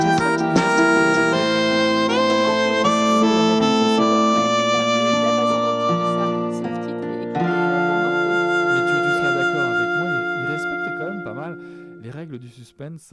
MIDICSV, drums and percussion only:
0, 0, Header, 1, 2, 480
1, 0, Start_track
1, 0, Key_signature, -1, "minor"
1, 0, Tempo, 761421
1, 828, Time_signature, 4, 2, 24, 8
1, 8195, End_track
2, 0, Start_track
2, 0, Title_t, "Drums"
2, 7, Note_on_c, 9, 82, 59
2, 70, Note_off_c, 9, 82, 0
2, 111, Note_on_c, 9, 82, 52
2, 113, Note_on_c, 9, 36, 93
2, 174, Note_off_c, 9, 82, 0
2, 176, Note_off_c, 9, 36, 0
2, 240, Note_on_c, 9, 82, 48
2, 303, Note_off_c, 9, 82, 0
2, 351, Note_on_c, 9, 38, 108
2, 354, Note_on_c, 9, 82, 84
2, 414, Note_off_c, 9, 38, 0
2, 417, Note_off_c, 9, 82, 0
2, 489, Note_on_c, 9, 82, 63
2, 552, Note_off_c, 9, 82, 0
2, 719, Note_on_c, 9, 82, 50
2, 782, Note_off_c, 9, 82, 0
2, 8195, End_track
0, 0, End_of_file